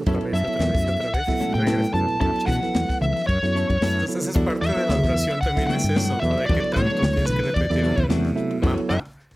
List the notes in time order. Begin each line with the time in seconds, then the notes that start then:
0.06 F#2 F#3 B3 C#4 E4 A4 C#5, kick, ride, muted conga
0.21 ride
0.33 F#2 C#4 E4 A4 E5, snare, hi-hat pedal, muted conga
0.47 F#3 B3 E4 A4 C#5, muted fretless electric bass stroke, ride
0.59 E2, muted clean electric guitar stroke, snare, ride, high conga
0.74 F#2, muted clean electric guitar stroke, kick, snare, ride
0.86 muted clean electric guitar stroke, hi-hat pedal
1.00 muted clean electric guitar stroke, snare, ride
1.14 F#5, kick, ride
1.27 F#3 B3 E4 A4 E5, muted clean electric guitar stroke, kick, snare, ride
1.40 C#4 E4 A4, hi-hat pedal, muted conga, high conga
1.54 A2 G5, muted clean electric guitar stroke, ride
1.66 F#3 B3 C#4 E4 A4 B4, snare, ride, muted conga, high conga
1.82 snare, ride
1.94 F#2 F#3 B3 E4 A4 B4 A5, muted clean electric guitar stroke, hi-hat pedal
2.08 muted clean electric guitar stroke, ride
2.20 F#2 F#3 B3 C#4 E4 A4 C#5 A5, kick, ride
2.35 muted fretless electric bass stroke, ride
2.46 B2 C#4 E4 A4 F#5, kick, snare, hi-hat pedal, muted conga, low conga
2.61 F#3 B3 E4 A4 B4, snare, ride
2.74 E2, muted clean electric guitar stroke, snare, ride, high conga
2.89 muted fretless electric bass stroke, muted clean electric guitar stroke, kick, snare, ride
3.01 C#2 E5, muted clean electric guitar stroke, hi-hat pedal, low conga
3.16 muted clean electric guitar stroke, snare, ride
3.27 F#2 C#5, kick, ride
3.42 F#2 F#3 B3 E4 A4 C#5, muted clean electric guitar stroke, snare, ride
3.54 C#4 E4 A4, hi-hat pedal, muted conga
3.69 F#2, muted clean electric guitar stroke, kick, ride
3.81 F#2 F#3 B3 C#4 E4 A4 B4, snare, ride, muted conga, high conga
3.97 snare, ride
4.08 F#3 B3 E4 A4 C#5, muted clean electric guitar stroke, hi-hat pedal
4.23 muted clean electric guitar stroke, ride
4.34 E2 F#3 G3 B3 D4 E4 F#4 A4 D5, kick, ride, muted conga
4.50 ride
4.61 E2 G3 B3 D4 F#4 E5, snare, hi-hat pedal
4.75 F#3 B3 D4 E4 F#4 A4 B4, muted fretless electric bass stroke, snare, ride
4.89 D2, muted clean electric guitar stroke, snare, ride, high conga
5.03 E2, muted clean electric guitar stroke, kick, snare, ride
5.15 muted clean electric guitar stroke, hi-hat pedal
5.30 muted clean electric guitar stroke, ride
5.41 F#5, kick, ride
5.55 F#3 B3 E4 A4 E5, muted clean electric guitar stroke, kick, snare, ride
5.67 G3 B3 D4 F#4 G5, hi-hat pedal, muted conga, high conga
5.83 G2, muted clean electric guitar stroke, ride
5.95 F#3 G3 B3 D4 E4 F#4 A4 C#5, snare, ride, muted conga, high conga
6.08 F#5, ride
6.20 E2 F#3 B3 E4 A4 D5 E5, muted clean electric guitar stroke, hi-hat pedal
6.36 muted clean electric guitar stroke, ride
6.46 E2 F#3 G3 B3 D4 E4 F#4 D5, kick, ride, muted conga
6.50 A4 D5
6.64 muted fretless electric bass stroke, ride
6.73 A2 G3 B3 D4 F#4 C#5, kick, snare, hi-hat pedal, muted conga, high conga, low conga
6.90 F#3 B3 D4 E4 F#4 A4, ride
7.02 D2, muted clean electric guitar stroke, snare, ride, high conga
7.17 muted clean electric guitar stroke, kick, snare, ride
7.26 B1 B4, muted clean electric guitar stroke, hi-hat pedal, low conga
7.43 muted clean electric guitar stroke, snare, ride
7.54 E2 D5, kick, ride
7.70 E2 F#3 B3 E4 A4 E5, muted clean electric guitar stroke, snare, ride
7.82 G3 B3 D4 F#4, hi-hat pedal, muted conga
7.97 E2, muted clean electric guitar stroke, kick, ride
8.09 E2 F#3 G3 B3 D4 E4 F#4 A4 E5, snare, ride, muted conga, high conga
8.25 snare, ride
8.35 F#3 B3 E4 A4 E5, muted clean electric guitar stroke, hi-hat pedal
8.51 muted clean electric guitar stroke, ride
8.62 F#2 E3 F#3 A3 B3 C#4 E4 F#4 A4 C#5, kick, ride, muted conga
8.78 ride
8.89 F#2 E3 A3 C#4 F#4 E5, snare, hi-hat pedal, muted conga